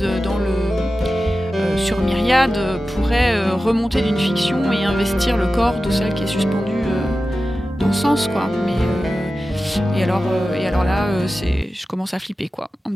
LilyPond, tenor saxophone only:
\new Staff \with { instrumentName = "Tenor saxophone" } { \clef bass \time 4/4 \key bes \lydian \tempo 4 = 124 \tuplet 3/2 { e4 g8~ g8 a4 } a4 g4 | f4 ees8 d4 f4 r8 | \tuplet 3/2 { d4 f8~ f8 ees4 } g8 f4 ees8 | ees4 d8 c2 r8 |
\tuplet 3/2 { d4 e8~ e8 f4 } f8 e4 ees8~ | ees8 f8 fis8 dis2 r8 | }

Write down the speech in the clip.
euh, dans le, sur Myriade pourrait remonter d'une fiction et investir le corps de celle qui est suspendue dans le sens. Quoi. Mais, Ouais. euh, et, alors, euh, et alors là, euh, c'est, je commence à flipper quoi, en me